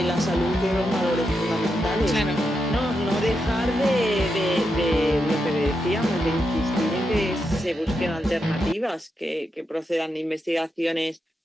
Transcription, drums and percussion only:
0.17 snare, open hi-hat, tambourine
0.36 kick
0.53 kick, open hi-hat
0.72 kick
0.91 snare, open hi-hat, tambourine
1.28 kick, crash
1.64 snare, open hi-hat, tambourine
1.82 kick
2.00 kick, open hi-hat
2.19 kick
2.36 snare, open hi-hat, tambourine
2.73 kick, open hi-hat
3.10 snare, open hi-hat, tambourine
3.28 kick
3.46 kick, open hi-hat
3.65 kick
3.82 snare, open hi-hat, tambourine
4.19 kick, crash
4.56 snare, open hi-hat, tambourine
4.74 kick
4.92 kick, open hi-hat
5.11 kick
5.29 snare, open hi-hat, tambourine
5.65 kick, open hi-hat
6.02 snare, open hi-hat, tambourine
6.21 kick
6.38 kick, open hi-hat
6.57 kick
6.76 snare, open hi-hat, tambourine
7.13 kick, snare, crash
7.50 kick, snare, crash
7.87 kick, snare, crash
8.24 kick, snare, crash
8.60 kick, snare, crash

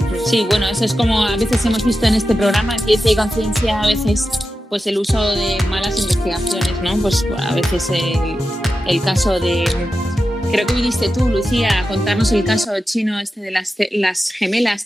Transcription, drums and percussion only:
0.00 kick, closed hi-hat
0.14 closed hi-hat
0.26 closed hi-hat
0.38 closed hi-hat
0.51 kick, clap, closed hi-hat
0.64 closed hi-hat
0.77 closed hi-hat
0.89 closed hi-hat
1.02 kick, closed hi-hat
1.15 closed hi-hat
1.28 closed hi-hat
1.40 closed hi-hat
1.53 kick, clap, closed hi-hat
1.65 closed hi-hat
1.79 closed hi-hat
1.91 closed hi-hat
2.04 kick, closed hi-hat
2.17 closed hi-hat
2.29 closed hi-hat
2.42 closed hi-hat
2.55 kick, clap, closed hi-hat
2.67 closed hi-hat
2.81 closed hi-hat
2.93 closed hi-hat
3.06 kick, closed hi-hat
3.18 closed hi-hat
3.32 closed hi-hat
3.44 closed hi-hat
3.56 kick, clap, closed hi-hat
3.70 closed hi-hat
3.83 closed hi-hat
3.94 closed hi-hat
4.07 kick, closed hi-hat
4.21 closed hi-hat
4.33 closed hi-hat
4.45 closed hi-hat
5.08 kick, closed hi-hat, crash
5.35 open hi-hat
5.47 closed hi-hat
5.60 kick, clap, closed hi-hat
5.86 open hi-hat
5.98 closed hi-hat
6.11 kick, closed hi-hat
6.35 open hi-hat
6.49 closed hi-hat
6.61 kick, clap, closed hi-hat
6.87 open hi-hat
7.00 closed hi-hat
7.12 kick, closed hi-hat
7.38 open hi-hat
7.51 closed hi-hat
7.63 kick, clap, closed hi-hat
7.76 open hi-hat
7.89 open hi-hat
8.01 closed hi-hat
8.14 kick, closed hi-hat
8.39 open hi-hat
8.52 closed hi-hat
8.65 kick, clap, closed hi-hat
8.91 open hi-hat
9.03 closed hi-hat
9.15 kick, closed hi-hat
9.41 open hi-hat
9.54 closed hi-hat
9.67 kick, clap, closed hi-hat
9.92 open hi-hat
10.05 closed hi-hat
10.17 kick, closed hi-hat
10.43 open hi-hat
10.56 closed hi-hat
10.68 kick, clap, closed hi-hat
10.94 open hi-hat
11.06 closed hi-hat
11.19 kick, closed hi-hat
11.45 kick, open hi-hat
11.56 closed hi-hat
11.70 kick, clap, closed hi-hat
11.83 open hi-hat
11.96 open hi-hat
12.07 closed hi-hat
12.20 kick, closed hi-hat
12.46 open hi-hat
12.59 closed hi-hat

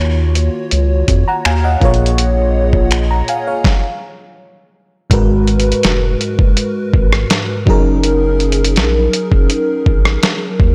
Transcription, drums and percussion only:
0.35 closed hi-hat
0.71 closed hi-hat
1.08 kick, closed hi-hat
1.45 finger snap
1.81 kick, closed hi-hat
1.94 closed hi-hat
2.06 closed hi-hat
2.18 closed hi-hat
2.73 kick
2.91 finger snap, closed hi-hat
3.28 closed hi-hat
3.64 kick, snare
5.11 kick, closed hi-hat
5.47 closed hi-hat
5.60 closed hi-hat
5.72 closed hi-hat
5.83 snare, closed hi-hat
6.21 closed hi-hat
6.39 kick
6.57 closed hi-hat
6.94 kick
7.13 cross-stick
7.30 snare, closed hi-hat
7.67 kick
8.04 closed hi-hat
8.40 closed hi-hat
8.52 closed hi-hat
8.65 closed hi-hat
8.76 snare, closed hi-hat
9.13 closed hi-hat
9.32 kick
9.50 closed hi-hat
9.86 kick
10.05 cross-stick
10.23 snare, closed hi-hat
10.60 kick

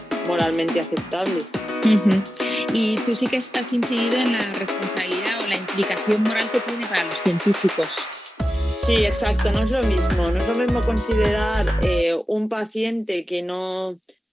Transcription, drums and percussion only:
0.11 snare, open hi-hat, shaker
0.25 closed hi-hat, shaker
0.39 kick, snare, closed hi-hat, shaker
0.54 closed hi-hat, shaker
0.68 snare, open hi-hat, shaker
0.83 closed hi-hat, shaker
0.97 kick, snare, closed hi-hat, shaker
1.12 closed hi-hat, shaker
1.26 snare, open hi-hat, shaker
1.40 closed hi-hat, shaker
1.54 kick, snare, closed hi-hat, shaker
1.68 closed hi-hat, shaker
1.83 snare, open hi-hat, shaker
1.97 closed hi-hat, shaker
2.11 kick, snare, closed hi-hat, shaker
2.26 closed hi-hat, shaker
2.40 snare, open hi-hat, shaker
2.54 closed hi-hat, shaker
2.68 kick, snare, closed hi-hat, shaker
2.83 closed hi-hat, shaker
2.97 snare, open hi-hat, shaker
3.11 closed hi-hat, shaker
3.26 kick, snare, closed hi-hat, shaker
3.40 closed hi-hat, shaker
3.54 snare, open hi-hat, shaker
3.69 closed hi-hat, shaker
3.83 kick, snare, closed hi-hat, shaker
3.97 snare, closed hi-hat, shaker
4.11 snare, open hi-hat, shaker
4.26 snare, closed hi-hat, shaker
4.40 kick, snare, closed hi-hat, shaker
4.54 snare, closed hi-hat, shaker
4.68 snare, open hi-hat, shaker
4.82 snare, closed hi-hat, shaker
4.97 kick, snare, closed hi-hat, shaker
5.11 snare, closed hi-hat, shaker
5.25 snare, open hi-hat, shaker
5.40 snare, closed hi-hat, shaker
5.54 kick, snare, closed hi-hat, shaker
5.68 snare, closed hi-hat, shaker
5.83 snare, open hi-hat, shaker
5.97 snare, closed hi-hat, shaker
6.11 kick, snare, closed hi-hat, shaker
6.25 snare, closed hi-hat, shaker
6.40 snare, open hi-hat, shaker
6.54 snare, closed hi-hat, shaker
6.68 kick, snare, closed hi-hat, shaker
6.83 snare, closed hi-hat, shaker
6.97 snare, open hi-hat, shaker
7.11 snare, closed hi-hat, shaker
7.25 kick, snare, closed hi-hat, shaker
7.40 snare, closed hi-hat, shaker
7.54 snare, open hi-hat, shaker
7.69 snare, closed hi-hat, shaker
7.83 snare, closed hi-hat, shaker
7.97 snare, closed hi-hat, shaker
8.12 open hi-hat, shaker
8.26 closed hi-hat, shaker
8.40 kick, closed hi-hat, crash, shaker
8.54 closed hi-hat, shaker
8.69 open hi-hat, shaker
8.83 closed hi-hat, shaker
8.97 kick, snare, clap, closed hi-hat, shaker
9.11 closed hi-hat, shaker
9.26 open hi-hat, shaker
9.40 clap, closed hi-hat, shaker
9.54 kick, closed hi-hat, shaker
9.69 closed hi-hat, shaker
9.83 open hi-hat, shaker
9.97 closed hi-hat, shaker
10.11 kick, snare, clap, closed hi-hat, shaker
10.26 closed hi-hat, shaker
10.40 open hi-hat, shaker
10.54 closed hi-hat, shaker
10.68 kick, closed hi-hat, shaker
10.83 closed hi-hat, shaker
10.97 open hi-hat, shaker
11.11 closed hi-hat, shaker
11.25 kick, snare, clap, closed hi-hat, shaker
11.40 closed hi-hat, shaker
11.54 open hi-hat, shaker
11.68 clap, closed hi-hat, shaker
11.83 kick, closed hi-hat, shaker
11.97 closed hi-hat, shaker

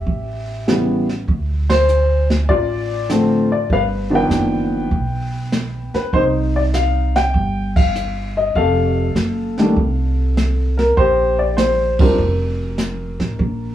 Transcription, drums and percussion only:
0.07 brush sweep, kick
0.68 snare, hi-hat pedal
1.09 snare
1.28 brush sweep, kick
1.70 snare, ride
1.89 hi-hat pedal
2.30 snare
2.49 brush sweep, kick
3.10 snare, hi-hat pedal
3.70 brush sweep, kick
4.31 snare, hi-hat pedal
4.91 brush sweep, kick
5.52 snare, hi-hat pedal
5.94 snare
6.13 brush sweep, kick
6.74 snare, hi-hat pedal
7.16 snare
7.34 brush sweep, kick
7.76 kick, ride
7.95 hi-hat pedal
8.56 brush sweep, kick
9.16 snare, hi-hat pedal
9.58 snare
9.76 brush sweep, kick
10.37 snare, hi-hat pedal
10.79 snare
10.97 brush sweep, kick
11.58 snare, hi-hat pedal
11.99 kick, ride
12.17 brush sweep
12.78 snare, hi-hat pedal
13.20 snare
13.39 brush sweep, kick

